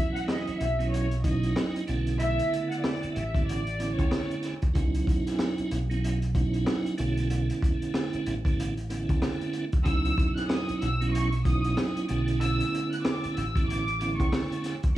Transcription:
Already playing: E3 F#3 B3 C#4 E4 E5
0.14 F#5, closed hi-hat
0.28 D#5, cross-stick, snare
0.47 muted fingered electric bass stroke, closed hi-hat
0.60 B1 E5, closed hi-hat
0.79 D#3 F#3 B3 C#4 E4, closed hi-hat
0.92 C#5, closed hi-hat
1.11 closed hi-hat
1.24 F#3 B3 C#4 D#4 E4 D#5, kick, closed hi-hat
1.43 closed hi-hat
1.56 cross-stick, snare
1.76 closed hi-hat
1.87 B1 D3 A3 B3 C#4 E4, closed hi-hat
2.07 closed hi-hat
2.19 C#3 D3 A3 B3 E4 E5, closed hi-hat
2.39 closed hi-hat
2.54 closed hi-hat
2.71 F#5, closed hi-hat
2.82 D5, cross-stick, snare
3.03 muted fingered electric bass stroke, closed hi-hat
3.15 A1 E5, closed hi-hat
3.34 D3 A3 B3 C#4 E4, kick, closed hi-hat
3.47 D5, closed hi-hat
3.67 closed hi-hat
3.78 D3 A3 B3 C#4 E4, closed hi-hat
3.97 C#2 C#5, kick, closed hi-hat
4.11 cross-stick, snare
4.31 closed hi-hat
4.43 snare, closed hi-hat
4.62 kick, closed hi-hat
4.74 C#2 F#3 B3 C#4 D#4 E4, kick, closed hi-hat
4.95 closed hi-hat
5.07 kick, closed hi-hat
5.27 snare, closed hi-hat
5.39 cross-stick, snare
5.58 muted fingered electric bass stroke, closed hi-hat
5.71 B1, closed hi-hat
5.90 D#3 F#3 B3 C#4 E4, closed hi-hat
6.04 closed hi-hat
6.22 closed hi-hat
6.35 F#3 B3 C#4 D#4 E4, kick, closed hi-hat
6.54 closed hi-hat
6.66 cross-stick, snare
6.86 closed hi-hat
6.98 B1 D3 A3 B3 C#4 E4, closed hi-hat
7.17 closed hi-hat
7.29 D3 A3 B3 C#4 E4, closed hi-hat
7.50 closed hi-hat
7.62 kick, closed hi-hat
7.82 closed hi-hat
7.94 cross-stick, snare
8.13 muted fingered electric bass stroke, closed hi-hat
8.26 A1, closed hi-hat
8.45 D3 A3 B3 C#4 E4, kick, closed hi-hat
8.60 closed hi-hat
8.77 closed hi-hat
8.89 D3 A3 B3 C#4 E4, closed hi-hat
9.09 C#2, kick, closed hi-hat
9.22 cross-stick, snare
9.41 closed hi-hat
9.53 closed hi-hat
9.72 kick, closed hi-hat
9.84 C#2 F#3 B3 C#4 D#4 E4 E6, kick, closed hi-hat
10.05 closed hi-hat
10.18 kick, closed hi-hat
10.36 F#6, snare, closed hi-hat
10.49 D#6, cross-stick, snare
10.68 muted fingered electric bass stroke, closed hi-hat
10.81 B1 E6, closed hi-hat
11.00 D#3 F#3 B3 C#4 E4, closed hi-hat
11.13 C#6, closed hi-hat
11.32 closed hi-hat
11.45 F#3 B3 C#4 D#4 E4 D#6, kick, closed hi-hat
11.64 closed hi-hat
11.77 cross-stick, snare
11.97 closed hi-hat
12.08 B1 D3 A3 B3 C#4 E4, closed hi-hat
12.28 closed hi-hat
12.40 D3 A3 B3 C#4 E4 E6, closed hi-hat
12.60 closed hi-hat
12.74 closed hi-hat
12.92 F#6, closed hi-hat
13.03 D6, cross-stick, snare
13.24 muted fingered electric bass stroke, closed hi-hat
13.36 A1 E6, closed hi-hat
13.55 D3 A3 B3 C#4 E4, kick, closed hi-hat
13.68 D6, closed hi-hat
13.88 closed hi-hat
14.00 D3 A3 B3 C#4 E4, closed hi-hat
14.18 C#2 C#6, kick, closed hi-hat
14.32 cross-stick, snare
14.52 closed hi-hat
14.64 snare, closed hi-hat
14.83 kick, closed hi-hat

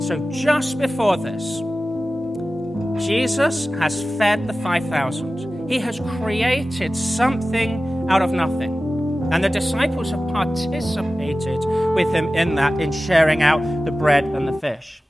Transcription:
Already playing: A2 E3 D4
0.32 C4
0.74 E3
1.13 A2 E4
1.54 A3
1.95 C4
2.35 E3 F4
2.74 G#2 E4
3.16 G#3
3.56 B3 D4
3.97 G#3
4.36 A2 C4
4.45 B3
4.51 C4
4.78 E3
5.05 D4
5.19 C4 E4
5.33 F4
5.41 G4
5.50 F4
5.57 E3 E4
5.66 D4
5.75 C4
5.87 A3
5.97 F2 B3
6.39 C3
6.78 A3
7.21 C3
7.60 F2 C4
8.02 F3
8.44 A3
8.81 C3 D4
9.19 E2 C4
9.59 E3
9.98 G3 B3
10.39 E3
10.82 F2 A3
11.27 C3 A4
11.67 A3
12.07 C3
12.46 D2 G4
12.86 D3
13.24 A#3 F4
13.64 D3
14.01 D2 G4
14.42 F3

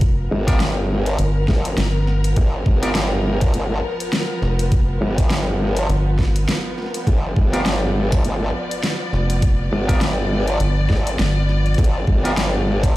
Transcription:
Already playing: F1 F3 B3 A#4
0.01 kick, closed hi-hat
0.31 G1
0.47 B3 F4 G4 A#4, kick, snare, closed hi-hat
0.60 snare, closed hi-hat
1.06 closed hi-hat
1.19 G1, closed hi-hat
1.48 G1, kick, snare
1.65 closed hi-hat
1.77 G1, snare, closed hi-hat
2.07 snare
2.24 closed hi-hat
2.36 G1, kick, closed hi-hat
2.66 G1, kick
2.83 B3 F4 G4 A#4, snare, closed hi-hat
2.95 snare, closed hi-hat
3.41 kick, closed hi-hat
3.54 G1, closed hi-hat
4.00 closed hi-hat
4.13 snare, closed hi-hat
4.42 F1, snare
4.59 closed hi-hat
4.72 kick, closed hi-hat
5.01 G1
5.18 kick, snare, closed hi-hat
5.30 snare, closed hi-hat
5.77 closed hi-hat
5.89 G1, closed hi-hat
6.19 kick, snare
6.36 closed hi-hat
6.49 snare, closed hi-hat
6.78 snare
6.82 snare
6.86 snare
6.90 snare
6.94 snare, closed hi-hat
6.97 snare
7.01 snare
7.04 G1 D5, kick, snare, closed hi-hat
7.36 G1, kick
7.53 B3 F4 G4 A#4, snare, closed hi-hat
7.66 snare, closed hi-hat
8.12 kick, closed hi-hat
8.25 G1, closed hi-hat
8.71 closed hi-hat
8.83 snare, closed hi-hat
9.13 F1, snare
9.30 closed hi-hat
9.42 kick, closed hi-hat
9.72 G1
9.88 B3 F4 G4 A#4, kick, snare, closed hi-hat
10.01 snare, closed hi-hat
10.48 closed hi-hat
10.60 G1, closed hi-hat
10.90 G1, kick, snare
11.07 closed hi-hat
11.19 G1, snare, closed hi-hat
11.49 snare
11.66 closed hi-hat
11.74 G1, kick, closed hi-hat
11.79 closed hi-hat
11.84 closed hi-hat
12.07 G1, kick
12.24 B3 F4 G4 A#4, snare, closed hi-hat
12.37 snare, closed hi-hat
12.83 kick, closed hi-hat

